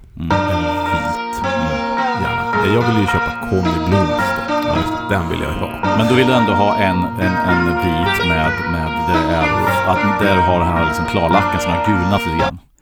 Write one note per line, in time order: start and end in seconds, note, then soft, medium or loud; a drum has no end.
0.30 2.78 F3 soft
0.30 1.10 D4 medium
0.30 tabla tin medium
0.30 tabla ge medium
0.59 0.84 A#4 soft
0.86 1.13 A#4 soft
0.86 tabla na medium
0.91 1.55 A#3 medium
1.15 1.40 A#4 soft
1.42 1.97 C4 medium
1.42 tabla tin medium
1.42 tabla ge medium
1.55 3.40 A#3 medium
1.70 1.95 A#4 soft
1.97 2.52 A#3 medium
1.97 tabla na medium
2.16 4.63 A#2 medium
2.24 2.50 A#4 soft
2.24 tabla na medium
2.53 2.78 G#3 medium
2.53 tabla na medium
2.53 tabla ge medium
2.79 5.24 F3 medium
2.79 3.32 A#3 medium
2.79 tabla ge soft
3.08 tabla na medium
3.40 4.02 A#3 medium
3.63 3.91 D#4 medium
3.63 tabla tin medium
3.91 4.19 D4 medium
4.02 5.87 A#3 soft
4.19 4.48 C4 medium
4.19 tabla na medium
4.19 tabla ge medium
4.48 4.73 D4 medium
4.64 7.09 A#2 medium
4.74 5.84 D#4 medium
4.74 tabla tin medium
4.74 tabla ge medium
5.24 7.71 F3 medium
5.30 tabla te medium
5.43 tabla te medium
5.56 tabla ke medium
5.70 tabla te medium
5.83 6.63 D4 medium
5.83 tabla tin loud
5.83 tabla ge medium
5.87 6.48 A#3 medium
6.12 6.38 A#4 soft
6.38 6.65 A#4 soft
6.38 tabla na medium
6.48 8.33 A#3 medium
6.67 6.93 A#4 soft
6.94 tabla tin medium
6.94 tabla ge medium
7.10 9.53 A#2 medium
7.21 7.50 D#4 medium
7.49 8.06 F4 medium
7.49 tabla na medium
7.71 10.15 F3 medium
7.76 8.02 A#4 soft
8.03 8.19 G4 medium
8.03 tabla na medium
8.03 tabla ge medium
8.19 8.85 A#4 medium
8.30 8.93 A#3 medium
8.30 tabla te medium
8.44 tabla ge soft
8.58 tabla na medium
8.86 9.11 A#4 soft
8.93 10.75 A#3 medium
9.12 9.42 D#4 medium
9.12 tabla tin medium
9.41 9.69 D4 medium
9.41 9.66 A#4 soft
9.53 12.50 A#2 medium
9.67 9.96 C4 medium
9.67 9.93 A#4 soft
9.67 tabla na medium
9.67 tabla ge medium
9.95 10.22 D4 medium
9.95 10.20 A#4 soft
10.15 11.31 F3 medium
10.21 11.32 D#4 medium
10.21 10.47 A#4 soft
10.21 tabla na medium
10.21 tabla ge medium
10.49 tabla ge soft
10.75 11.91 A#3 medium
10.75 11.02 A#4 soft
10.75 tabla na medium
10.75 tabla ge medium
11.03 11.30 A#4 soft
11.03 tabla te medium
11.31 12.50 F3 medium
11.31 12.09 D4 medium
11.31 tabla tin loud
11.31 tabla ge medium
11.58 11.83 A#4 soft
11.85 tabla na medium
11.91 12.50 A#3 medium
12.13 12.38 A#4 soft
12.39 12.50 C4 medium
12.39 tabla tin medium
12.39 tabla ge medium